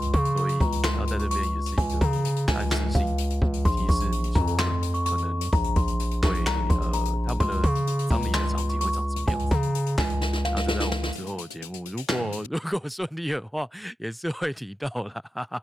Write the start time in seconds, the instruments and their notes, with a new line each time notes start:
Already playing: 808-style bass C#2, celesta C6
0.02 closed hi-hat
0.13 808-style bass C#3, celesta C#6, kick, closed hi-hat
0.25 closed hi-hat
0.37 closed hi-hat
0.49 closed hi-hat
0.60 808-style bass C#2, celesta A#5, kick, closed hi-hat
0.72 closed hi-hat
0.84 celesta C6, snare, clap
1.07 closed hi-hat
1.19 celesta C#6, closed hi-hat
1.31 celesta C#6, closed hi-hat
1.43 closed hi-hat
1.66 closed hi-hat
1.78 808-style bass C#2, celesta G#5, kick, closed hi-hat
1.89 closed hi-hat
2.01 808-style bass C#3, celesta A#5, kick, closed hi-hat
2.13 closed hi-hat
2.25 closed hi-hat
2.36 closed hi-hat
2.48 808-style bass C#2, celesta G#5, kick, snare, clap, open hi-hat
2.60 closed hi-hat
2.71 snare, clap
2.95 808-style bass C#2, celesta F5, kick, closed hi-hat
3.07 closed hi-hat
3.18 closed hi-hat
3.30 closed hi-hat
3.42 808-style bass C#2, kick
3.53 closed hi-hat
3.65 808-style bass A#1, celesta C6, kick, closed hi-hat
3.77 closed hi-hat
3.88 808-style bass A#1, celesta C#6, kick, closed hi-hat
4.00 closed hi-hat
4.12 closed hi-hat
4.24 closed hi-hat
4.35 808-style bass F2, celesta A#5, kick, closed hi-hat
4.47 closed hi-hat
4.59 celesta C6, snare, clap
4.82 closed hi-hat
4.94 celesta C#6, closed hi-hat
5.06 celesta C#6, closed hi-hat
5.18 closed hi-hat
5.41 closed hi-hat
5.53 808-style bass A#1, celesta A#5, kick, closed hi-hat
5.64 closed hi-hat
5.76 808-style bass A#1, celesta C6, kick, closed hi-hat
5.87 closed hi-hat
6.00 closed hi-hat
6.11 closed hi-hat
6.23 808-style bass A#1, celesta C#6, kick, snare, clap
6.35 closed hi-hat
6.46 808-style bass C2, celesta A#5, snare, clap
6.58 808-style bass A#1
6.70 808-style bass A#1, celesta C6, kick, closed hi-hat
6.82 closed hi-hat
6.93 celesta A#5, closed hi-hat
7.05 closed hi-hat
7.28 closed hi-hat
7.40 808-style bass C#2, celesta C6, kick, closed hi-hat
7.52 closed hi-hat
7.63 808-style bass C#3, celesta C#6, kick, closed hi-hat
7.75 closed hi-hat
7.87 closed hi-hat
7.99 closed hi-hat
8.10 808-style bass C#2, celesta A#5, kick, closed hi-hat
8.22 closed hi-hat
8.34 celesta C6, snare, clap
8.57 closed hi-hat
8.69 celesta C#6, closed hi-hat
8.81 celesta C#6, closed hi-hat
8.93 closed hi-hat
9.16 closed hi-hat
9.27 808-style bass C#2, celesta G#5, kick, closed hi-hat
9.39 closed hi-hat
9.51 808-style bass C#3, celesta A#5, kick, closed hi-hat
9.63 closed hi-hat
9.75 closed hi-hat
9.86 closed hi-hat
9.98 808-style bass C#2, celesta G#5, kick, snare, clap, open hi-hat
10.10 closed hi-hat
10.21 snare
10.33 snare
10.45 celesta F5, snare
10.57 snare
10.68 snare
10.80 snare
10.92 snare
11.03 snare
11.15 closed hi-hat
11.27 closed hi-hat
11.38 closed hi-hat
11.50 closed hi-hat
11.62 closed hi-hat
11.74 closed hi-hat
11.85 closed hi-hat
11.97 closed hi-hat
12.09 snare, clap
12.32 closed hi-hat